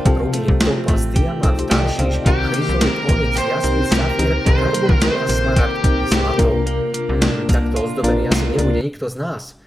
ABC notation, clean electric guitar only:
X:1
M:4/4
L:1/8
Q:"Swing 16ths" 1/4=109
K:Cdor
V:1 name="Clean electric guitar"
F, A, C A, G C G C | E, B, C B, G C G C | E, B, C B, G C G B, | B, B, D B, F D F D |]